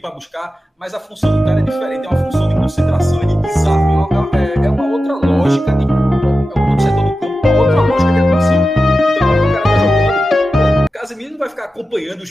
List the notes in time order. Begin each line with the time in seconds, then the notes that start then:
1.23 G#1 D#4
1.45 G#1
1.67 C4
2.11 F1 C4
2.34 G#1 D#4
2.56 C2
2.78 F1 D#4
3.00 F4
3.22 G#1
3.44 G#4
3.55 D#2
3.67 G4
4.11 C2 F4
4.33 C#2 F4
4.56 C#2
4.78 C#4
5.23 F2 C#4
5.45 C#3 D#4
5.67 C#2
5.89 C2 D#4
6.12 F4
6.22 C#2
6.56 C#2 G#4
6.67 C#2
6.78 C#2 G4
6.89 G#1
7.22 F4
7.44 G#1 D#4 C5
7.66 G#1 A#4
7.76 G#1
7.88 C4 C5
7.99 F2
8.32 C4 D#5
8.54 D#4
8.76 C2 D#5
8.98 D#4 D#5
9.21 C2 F4 C5
9.32 G#1
9.43 C#5
9.65 G#1 G#4 D#5
9.76 G#2
9.87 G#1 G4 D#5
10.09 F5
10.31 F4 C#5
10.53 C#2 D#4 D#5
10.76 C#2